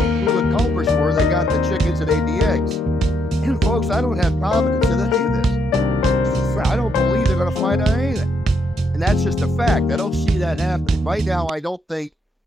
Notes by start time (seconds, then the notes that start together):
Already playing: A#4
0.00 D#2 A#3
0.27 D#3 G3 A#3 A#4, closed hi-hat
0.44 D#2
0.59 D#2, kick, closed hi-hat
0.87 D#2 D4 D5, closed hi-hat
1.17 D#2 D#4 D#5, kick, closed hi-hat
1.48 D#2 C4 C5, closed hi-hat
1.80 D#2, kick, closed hi-hat
2.09 D#2 A#3 A#4, closed hi-hat
2.39 D#2 D#3 G3 A#3 A#4, kick, closed hi-hat
2.71 closed hi-hat
2.86 D#2
3.01 D#2, kick, closed hi-hat
3.31 D#2, closed hi-hat
3.62 D#2 D#3 G3 A#3, kick, closed hi-hat
3.92 D#2, closed hi-hat
4.22 D#2, kick, closed hi-hat
4.51 D#2 C4 C5, closed hi-hat
4.81 C2 A#3 A#4, kick, closed hi-hat
5.12 A#3 A#4, closed hi-hat
5.28 C2
5.44 C2, kick, closed hi-hat
5.72 C2 D#3 G3 C4 D4 D5, closed hi-hat
6.03 C2 C4 C5, kick, closed hi-hat
6.35 C2, closed hi-hat
6.65 C2, kick, closed hi-hat
6.94 C2 C4 C5, closed hi-hat
7.26 F1, kick, closed hi-hat
7.55 F3 G#3 C4, closed hi-hat
7.71 F1
7.86 F1, kick, closed hi-hat
8.16 F1, closed hi-hat
8.46 F1, kick, closed hi-hat
8.77 F1, closed hi-hat
9.06 F1 F3 G#3 C4, kick, closed hi-hat
9.38 F1, closed hi-hat
9.67 D#2 D#3 G3 A#3, kick, closed hi-hat
9.98 closed hi-hat
10.13 D#2
10.28 D#2, kick, closed hi-hat
10.58 D#2, closed hi-hat
10.89 D#2, kick, closed hi-hat
11.19 D#2, closed hi-hat